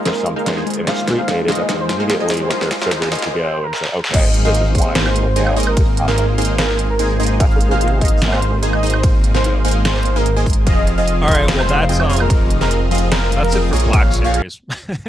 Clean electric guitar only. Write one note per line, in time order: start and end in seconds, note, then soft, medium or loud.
0.00 0.63 G#3 medium
0.00 0.64 F4 medium
0.00 0.65 A#4 medium
0.00 0.65 D#5 medium
0.66 0.84 G#3 medium
0.66 0.85 F4 medium
0.66 0.85 A#4 medium
0.66 0.85 C5 medium
0.85 1.45 G#3 medium
0.85 1.46 F4 medium
0.85 1.46 A#4 medium
0.85 1.47 C5 loud
1.46 2.27 G#3 medium
1.46 2.27 F4 medium
1.46 2.28 A#4 medium
1.51 2.29 D#5 loud
2.29 2.47 G#3 medium
2.29 2.48 F4 medium
2.29 2.48 A#4 medium
2.29 2.49 C5 medium
2.49 3.08 G#3 loud
2.49 3.09 F4 medium
2.49 3.10 A#4 medium
2.49 3.10 C5 loud
3.11 3.32 G#3 medium
3.11 3.32 F4 medium
3.11 3.32 A#4 medium
3.11 3.33 D#5 loud
10.65 11.25 F3 loud
10.65 11.25 F4 medium
10.65 11.26 G#4 medium
10.69 11.27 D#5 loud
11.27 11.66 F3 medium
11.27 11.67 F4 medium
11.27 11.67 G#4 medium
11.27 11.67 F5 medium
11.68 11.76 F3 loud
11.68 11.77 F4 medium
11.68 11.77 G#4 medium
11.68 11.77 F5 loud
11.79 12.07 F3 medium
11.79 12.07 F4 medium
11.79 12.08 G#4 medium
11.79 12.08 F5 medium
12.09 12.27 F3 medium
12.09 12.28 F4 medium
12.09 12.28 G#4 medium
12.09 12.28 D#5 medium
12.28 12.88 F3 medium
12.28 12.89 F4 medium
12.28 12.89 G#4 medium
12.28 12.90 D#5 loud
12.90 13.30 F3 medium
12.90 13.30 F4 medium
12.90 13.30 G#4 medium
12.90 13.31 F5 loud
13.31 13.40 F3 loud
13.31 13.40 F4 medium
13.31 13.40 G#4 medium
13.31 13.41 F5 loud
13.42 13.70 F3 medium
13.42 13.70 F4 medium
13.42 13.71 G#4 medium
13.42 13.71 F5 medium
13.72 13.90 A#3 medium
13.72 13.91 F4 medium
13.72 13.91 G#4 medium
13.72 13.91 C#5 loud
13.91 14.42 A#3 loud
13.91 14.42 F4 medium
13.91 14.42 G#4 medium
13.91 14.42 C#5 loud